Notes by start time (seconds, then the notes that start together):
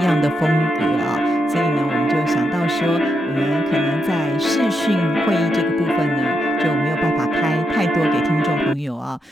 0.05 D3 A3 D4 F4
0.24 A3 D4 F4
0.41 D3 A3 D4 F4
0.60 A3 D4 F4
0.78 D3 A3 D4 F4
0.97 A3 D4 F4
1.15 D3 A3 D4 F4
1.52 D3 A3 D4 F4
1.70 A3 D4 F4
1.89 D3 A3 D4 F4
2.08 A3 D4 F4
2.25 D3 A3 D4 F4
2.44 A3 D4 F4
2.61 D3 A3 D4 F4
2.79 C3 E3 G3 D4 E4
2.99 C3 E3 G3 D4 E4
3.17 G3 D4 E4
3.34 E3 G3 D4 E4
3.52 G3 D4 E4
3.70 C3 E3 G3 D4 E4
3.89 G3 D4 E4
4.07 E3 G3 D4 E4
4.43 A2 E3 A3 C#4 E4
4.60 A3 C#4 E4
4.78 E3 A3 C#4 E4
4.96 A3 C#4 E4
5.14 A2 E3 A3 C#4 E4
5.32 A3 C#4 E4
5.50 E3 A3 C#4 E4
5.86 D3 A3 D4 F4
6.04 A3 D4 F4
6.22 D3 A3 D4 F4
6.40 A3 D4 F4
6.57 D3 A3 D4 F4
6.76 A3 D4 F4
6.95 D3 A3 D4 F4
7.31 D3 A3 D4 F4
7.49 A3 D4 F4
7.67 D3 A3 D4 F4
7.84 A3 D4 F4
8.03 D3 A3 D4 F4
8.21 A3 D4 F4
8.38 D3 A3 D4 F4
8.57 C3 E3 G3 D4 E4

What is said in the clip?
样的风格啊，所以呢，我们就想到说，我们可能在视讯会议这个部分呢，就没有办法开太多给听众朋友啊。